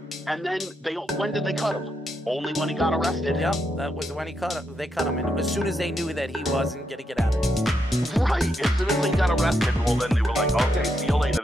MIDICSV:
0, 0, Header, 1, 4, 480
1, 0, Start_track
1, 0, Tempo, 487805
1, 1312, Time_signature, 4, 2, 24, 8
1, 11195, End_track
2, 0, Start_track
2, 0, Title_t, "Clav"
2, 0, Program_c, 0, 7
2, 0, Note_on_c, 0, 50, 71
2, 0, Note_on_c, 0, 54, 65
2, 0, Note_on_c, 0, 57, 66
2, 0, Note_on_c, 0, 61, 79
2, 1042, Note_off_c, 0, 50, 0
2, 1044, Note_off_c, 0, 54, 0
2, 1047, Note_off_c, 0, 57, 0
2, 1049, Note_off_c, 0, 61, 0
2, 1069, Note_on_c, 0, 50, 68
2, 1072, Note_on_c, 0, 54, 62
2, 1074, Note_on_c, 0, 57, 61
2, 1077, Note_on_c, 0, 61, 76
2, 1285, Note_off_c, 0, 50, 0
2, 1286, Note_off_c, 0, 54, 0
2, 1287, Note_off_c, 0, 57, 0
2, 1289, Note_off_c, 0, 61, 0
2, 1304, Note_on_c, 0, 50, 78
2, 1310, Note_on_c, 0, 54, 74
2, 1314, Note_on_c, 0, 57, 72
2, 1320, Note_on_c, 0, 62, 88
2, 2482, Note_off_c, 0, 50, 0
2, 2485, Note_off_c, 0, 54, 0
2, 2487, Note_off_c, 0, 57, 0
2, 2490, Note_off_c, 0, 62, 0
2, 2510, Note_on_c, 0, 50, 73
2, 2512, Note_on_c, 0, 54, 64
2, 2515, Note_on_c, 0, 57, 66
2, 2518, Note_on_c, 0, 62, 80
2, 2725, Note_off_c, 0, 50, 0
2, 2726, Note_off_c, 0, 54, 0
2, 2728, Note_off_c, 0, 57, 0
2, 2729, Note_off_c, 0, 62, 0
2, 2749, Note_on_c, 0, 40, 86
2, 2750, Note_on_c, 0, 50, 80
2, 2752, Note_on_c, 0, 54, 78
2, 2754, Note_on_c, 0, 56, 77
2, 2756, Note_on_c, 0, 59, 93
2, 3204, Note_off_c, 0, 40, 0
2, 3205, Note_off_c, 0, 50, 0
2, 3206, Note_off_c, 0, 54, 0
2, 3207, Note_off_c, 0, 56, 0
2, 3208, Note_off_c, 0, 59, 0
2, 3226, Note_on_c, 0, 40, 75
2, 3230, Note_on_c, 0, 50, 67
2, 3233, Note_on_c, 0, 54, 67
2, 3238, Note_on_c, 0, 56, 67
2, 3240, Note_on_c, 0, 59, 83
2, 4883, Note_off_c, 0, 40, 0
2, 4885, Note_off_c, 0, 50, 0
2, 4887, Note_off_c, 0, 54, 0
2, 4889, Note_off_c, 0, 56, 0
2, 4890, Note_off_c, 0, 59, 0
2, 4908, Note_on_c, 0, 40, 69
2, 4910, Note_on_c, 0, 50, 66
2, 4912, Note_on_c, 0, 54, 65
2, 4914, Note_on_c, 0, 56, 65
2, 4916, Note_on_c, 0, 59, 76
2, 5124, Note_off_c, 0, 40, 0
2, 5125, Note_off_c, 0, 50, 0
2, 5126, Note_off_c, 0, 54, 0
2, 5127, Note_off_c, 0, 56, 0
2, 5128, Note_off_c, 0, 59, 0
2, 5146, Note_on_c, 0, 40, 85
2, 5150, Note_on_c, 0, 50, 77
2, 5153, Note_on_c, 0, 54, 75
2, 5157, Note_on_c, 0, 56, 77
2, 5161, Note_on_c, 0, 61, 93
2, 6323, Note_off_c, 0, 40, 0
2, 6325, Note_off_c, 0, 50, 0
2, 6326, Note_off_c, 0, 54, 0
2, 6328, Note_off_c, 0, 56, 0
2, 6331, Note_off_c, 0, 61, 0
2, 6349, Note_on_c, 0, 40, 73
2, 6352, Note_on_c, 0, 50, 67
2, 6353, Note_on_c, 0, 54, 68
2, 6356, Note_on_c, 0, 56, 65
2, 6358, Note_on_c, 0, 61, 81
2, 6565, Note_off_c, 0, 40, 0
2, 6566, Note_off_c, 0, 50, 0
2, 6567, Note_off_c, 0, 54, 0
2, 6568, Note_off_c, 0, 56, 0
2, 6569, Note_off_c, 0, 61, 0
2, 7066, Note_on_c, 0, 50, 81
2, 7072, Note_on_c, 0, 54, 74
2, 7077, Note_on_c, 0, 57, 77
2, 7082, Note_on_c, 0, 61, 91
2, 8723, Note_off_c, 0, 50, 0
2, 8726, Note_off_c, 0, 54, 0
2, 8728, Note_off_c, 0, 57, 0
2, 8731, Note_off_c, 0, 61, 0
2, 8744, Note_on_c, 0, 50, 78
2, 8748, Note_on_c, 0, 54, 72
2, 8750, Note_on_c, 0, 57, 71
2, 8753, Note_on_c, 0, 61, 83
2, 8962, Note_off_c, 0, 50, 0
2, 8964, Note_off_c, 0, 54, 0
2, 8965, Note_off_c, 0, 57, 0
2, 8966, Note_off_c, 0, 61, 0
2, 8979, Note_on_c, 0, 50, 89
2, 8986, Note_on_c, 0, 54, 83
2, 8990, Note_on_c, 0, 57, 84
2, 8996, Note_on_c, 0, 62, 101
2, 10160, Note_off_c, 0, 50, 0
2, 10163, Note_off_c, 0, 54, 0
2, 10165, Note_off_c, 0, 57, 0
2, 10168, Note_off_c, 0, 62, 0
2, 10186, Note_on_c, 0, 50, 82
2, 10190, Note_on_c, 0, 54, 74
2, 10192, Note_on_c, 0, 57, 73
2, 10194, Note_on_c, 0, 62, 89
2, 10403, Note_off_c, 0, 50, 0
2, 10405, Note_off_c, 0, 54, 0
2, 10406, Note_off_c, 0, 57, 0
2, 10407, Note_off_c, 0, 62, 0
2, 10427, Note_on_c, 0, 50, 98
2, 10429, Note_on_c, 0, 54, 87
2, 10432, Note_on_c, 0, 56, 90
2, 10435, Note_on_c, 0, 59, 105
2, 10884, Note_off_c, 0, 50, 0
2, 10885, Note_off_c, 0, 54, 0
2, 10886, Note_off_c, 0, 56, 0
2, 10888, Note_off_c, 0, 59, 0
2, 10903, Note_on_c, 0, 50, 82
2, 10909, Note_on_c, 0, 54, 76
2, 10914, Note_on_c, 0, 56, 77
2, 10918, Note_on_c, 0, 59, 93
2, 11195, Note_off_c, 0, 50, 0
2, 11195, Note_off_c, 0, 54, 0
2, 11195, Note_off_c, 0, 56, 0
2, 11195, Note_off_c, 0, 59, 0
2, 11195, End_track
3, 0, Start_track
3, 0, Title_t, "Fingered electric bass"
3, 0, Program_c, 1, 33
3, 7070, Note_on_c, 1, 35, 95
3, 7169, Note_off_c, 1, 35, 0
3, 7309, Note_on_c, 1, 35, 90
3, 7409, Note_off_c, 1, 35, 0
3, 7443, Note_on_c, 1, 45, 78
3, 7524, Note_off_c, 1, 45, 0
3, 7549, Note_on_c, 1, 33, 94
3, 7649, Note_off_c, 1, 33, 0
3, 7790, Note_on_c, 1, 47, 81
3, 7890, Note_off_c, 1, 47, 0
3, 8029, Note_on_c, 1, 44, 95
3, 8129, Note_off_c, 1, 44, 0
3, 8270, Note_on_c, 1, 40, 84
3, 8370, Note_off_c, 1, 40, 0
3, 8988, Note_on_c, 1, 35, 97
3, 9088, Note_off_c, 1, 35, 0
3, 9228, Note_on_c, 1, 35, 90
3, 9329, Note_off_c, 1, 35, 0
3, 9361, Note_on_c, 1, 45, 79
3, 9443, Note_off_c, 1, 45, 0
3, 9468, Note_on_c, 1, 33, 95
3, 9569, Note_off_c, 1, 33, 0
3, 9708, Note_on_c, 1, 47, 80
3, 9809, Note_off_c, 1, 47, 0
3, 10320, Note_on_c, 1, 35, 90
3, 10402, Note_off_c, 1, 35, 0
3, 10909, Note_on_c, 1, 40, 101
3, 11009, Note_off_c, 1, 40, 0
3, 11150, Note_on_c, 1, 40, 89
3, 11195, Note_off_c, 1, 40, 0
3, 11195, End_track
4, 0, Start_track
4, 0, Title_t, "Drums"
4, 113, Note_on_c, 9, 46, 92
4, 211, Note_off_c, 9, 46, 0
4, 593, Note_on_c, 9, 46, 91
4, 691, Note_off_c, 9, 46, 0
4, 1073, Note_on_c, 9, 37, 70
4, 1073, Note_on_c, 9, 46, 92
4, 1171, Note_off_c, 9, 37, 0
4, 1171, Note_off_c, 9, 46, 0
4, 1552, Note_on_c, 9, 46, 93
4, 1651, Note_off_c, 9, 46, 0
4, 1684, Note_on_c, 9, 37, 55
4, 1782, Note_off_c, 9, 37, 0
4, 2032, Note_on_c, 9, 46, 94
4, 2131, Note_off_c, 9, 46, 0
4, 2405, Note_on_c, 9, 37, 57
4, 2503, Note_off_c, 9, 37, 0
4, 2511, Note_on_c, 9, 46, 98
4, 2610, Note_off_c, 9, 46, 0
4, 2994, Note_on_c, 9, 46, 96
4, 3092, Note_off_c, 9, 46, 0
4, 3472, Note_on_c, 9, 46, 97
4, 3570, Note_off_c, 9, 46, 0
4, 3954, Note_on_c, 9, 46, 98
4, 4052, Note_off_c, 9, 46, 0
4, 4432, Note_on_c, 9, 46, 102
4, 4531, Note_off_c, 9, 46, 0
4, 4913, Note_on_c, 9, 37, 78
4, 4913, Note_on_c, 9, 46, 100
4, 5012, Note_off_c, 9, 37, 0
4, 5012, Note_off_c, 9, 46, 0
4, 5392, Note_on_c, 9, 46, 94
4, 5490, Note_off_c, 9, 46, 0
4, 5524, Note_on_c, 9, 37, 60
4, 5623, Note_off_c, 9, 37, 0
4, 5873, Note_on_c, 9, 46, 98
4, 5971, Note_off_c, 9, 46, 0
4, 6247, Note_on_c, 9, 37, 62
4, 6345, Note_off_c, 9, 37, 0
4, 6353, Note_on_c, 9, 46, 100
4, 6451, Note_off_c, 9, 46, 0
4, 7070, Note_on_c, 9, 36, 118
4, 7080, Note_on_c, 9, 82, 34
4, 7169, Note_off_c, 9, 36, 0
4, 7178, Note_off_c, 9, 82, 0
4, 7205, Note_on_c, 9, 42, 54
4, 7303, Note_off_c, 9, 42, 0
4, 7312, Note_on_c, 9, 46, 103
4, 7319, Note_on_c, 9, 82, 78
4, 7411, Note_off_c, 9, 46, 0
4, 7417, Note_off_c, 9, 82, 0
4, 7445, Note_on_c, 9, 42, 71
4, 7452, Note_on_c, 9, 82, 45
4, 7544, Note_off_c, 9, 42, 0
4, 7550, Note_off_c, 9, 82, 0
4, 7550, Note_on_c, 9, 36, 121
4, 7550, Note_on_c, 9, 39, 121
4, 7559, Note_on_c, 9, 82, 33
4, 7648, Note_off_c, 9, 36, 0
4, 7648, Note_off_c, 9, 39, 0
4, 7658, Note_off_c, 9, 82, 0
4, 7792, Note_on_c, 9, 46, 105
4, 7799, Note_on_c, 9, 82, 77
4, 7890, Note_off_c, 9, 46, 0
4, 7897, Note_off_c, 9, 82, 0
4, 7924, Note_on_c, 9, 42, 68
4, 7931, Note_on_c, 9, 82, 45
4, 8022, Note_off_c, 9, 42, 0
4, 8029, Note_off_c, 9, 82, 0
4, 8029, Note_on_c, 9, 36, 121
4, 8039, Note_on_c, 9, 82, 34
4, 8127, Note_off_c, 9, 36, 0
4, 8137, Note_off_c, 9, 82, 0
4, 8166, Note_on_c, 9, 42, 37
4, 8264, Note_off_c, 9, 42, 0
4, 8273, Note_on_c, 9, 37, 84
4, 8273, Note_on_c, 9, 46, 106
4, 8280, Note_on_c, 9, 82, 82
4, 8372, Note_off_c, 9, 37, 0
4, 8372, Note_off_c, 9, 46, 0
4, 8379, Note_off_c, 9, 82, 0
4, 8405, Note_on_c, 9, 42, 68
4, 8412, Note_on_c, 9, 82, 44
4, 8503, Note_off_c, 9, 42, 0
4, 8509, Note_on_c, 9, 36, 122
4, 8509, Note_on_c, 9, 39, 118
4, 8510, Note_off_c, 9, 82, 0
4, 8519, Note_on_c, 9, 82, 33
4, 8607, Note_off_c, 9, 36, 0
4, 8608, Note_off_c, 9, 39, 0
4, 8617, Note_off_c, 9, 82, 0
4, 8645, Note_on_c, 9, 42, 55
4, 8743, Note_off_c, 9, 42, 0
4, 8752, Note_on_c, 9, 37, 79
4, 8752, Note_on_c, 9, 46, 108
4, 8759, Note_on_c, 9, 82, 76
4, 8850, Note_off_c, 9, 37, 0
4, 8850, Note_off_c, 9, 46, 0
4, 8857, Note_off_c, 9, 82, 0
4, 8885, Note_on_c, 9, 42, 69
4, 8892, Note_on_c, 9, 82, 43
4, 8983, Note_off_c, 9, 42, 0
4, 8988, Note_on_c, 9, 36, 118
4, 8990, Note_off_c, 9, 82, 0
4, 8998, Note_on_c, 9, 82, 32
4, 9087, Note_off_c, 9, 36, 0
4, 9096, Note_off_c, 9, 82, 0
4, 9123, Note_on_c, 9, 42, 52
4, 9222, Note_off_c, 9, 42, 0
4, 9232, Note_on_c, 9, 46, 108
4, 9239, Note_on_c, 9, 82, 72
4, 9330, Note_off_c, 9, 46, 0
4, 9337, Note_off_c, 9, 82, 0
4, 9365, Note_on_c, 9, 42, 67
4, 9371, Note_on_c, 9, 82, 44
4, 9463, Note_off_c, 9, 42, 0
4, 9469, Note_on_c, 9, 36, 124
4, 9470, Note_off_c, 9, 82, 0
4, 9470, Note_on_c, 9, 39, 120
4, 9479, Note_on_c, 9, 82, 32
4, 9567, Note_off_c, 9, 36, 0
4, 9568, Note_off_c, 9, 39, 0
4, 9578, Note_off_c, 9, 82, 0
4, 9601, Note_on_c, 9, 36, 66
4, 9700, Note_off_c, 9, 36, 0
4, 9712, Note_on_c, 9, 46, 109
4, 9719, Note_on_c, 9, 82, 76
4, 9811, Note_off_c, 9, 46, 0
4, 9817, Note_off_c, 9, 82, 0
4, 9844, Note_on_c, 9, 42, 66
4, 9851, Note_on_c, 9, 82, 45
4, 9943, Note_off_c, 9, 42, 0
4, 9948, Note_on_c, 9, 36, 121
4, 9950, Note_off_c, 9, 82, 0
4, 9959, Note_on_c, 9, 82, 32
4, 10047, Note_off_c, 9, 36, 0
4, 10058, Note_off_c, 9, 82, 0
4, 10085, Note_on_c, 9, 37, 64
4, 10085, Note_on_c, 9, 42, 36
4, 10183, Note_off_c, 9, 37, 0
4, 10183, Note_off_c, 9, 42, 0
4, 10191, Note_on_c, 9, 46, 112
4, 10198, Note_on_c, 9, 82, 78
4, 10289, Note_off_c, 9, 46, 0
4, 10296, Note_off_c, 9, 82, 0
4, 10324, Note_on_c, 9, 42, 66
4, 10331, Note_on_c, 9, 82, 42
4, 10422, Note_off_c, 9, 42, 0
4, 10429, Note_off_c, 9, 82, 0
4, 10429, Note_on_c, 9, 36, 124
4, 10429, Note_on_c, 9, 39, 121
4, 10439, Note_on_c, 9, 82, 32
4, 10527, Note_off_c, 9, 36, 0
4, 10527, Note_off_c, 9, 39, 0
4, 10537, Note_off_c, 9, 82, 0
4, 10565, Note_on_c, 9, 42, 53
4, 10663, Note_off_c, 9, 42, 0
4, 10671, Note_on_c, 9, 46, 107
4, 10678, Note_on_c, 9, 82, 75
4, 10770, Note_off_c, 9, 46, 0
4, 10777, Note_off_c, 9, 82, 0
4, 10805, Note_on_c, 9, 42, 67
4, 10812, Note_on_c, 9, 82, 43
4, 10903, Note_off_c, 9, 42, 0
4, 10909, Note_on_c, 9, 36, 123
4, 10910, Note_off_c, 9, 82, 0
4, 10919, Note_on_c, 9, 82, 33
4, 11008, Note_off_c, 9, 36, 0
4, 11018, Note_off_c, 9, 82, 0
4, 11044, Note_on_c, 9, 42, 51
4, 11142, Note_off_c, 9, 42, 0
4, 11151, Note_on_c, 9, 46, 105
4, 11158, Note_on_c, 9, 82, 71
4, 11195, Note_off_c, 9, 46, 0
4, 11195, Note_off_c, 9, 82, 0
4, 11195, End_track
0, 0, End_of_file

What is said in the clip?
And then they when did they cut him? Only when he got arrested. Yep, that was when he cut. Him. They cut him, and as soon as they knew that he wasn't going to get out of this. Right. As soon as they got arrested, well, then they were like, okay, see you later.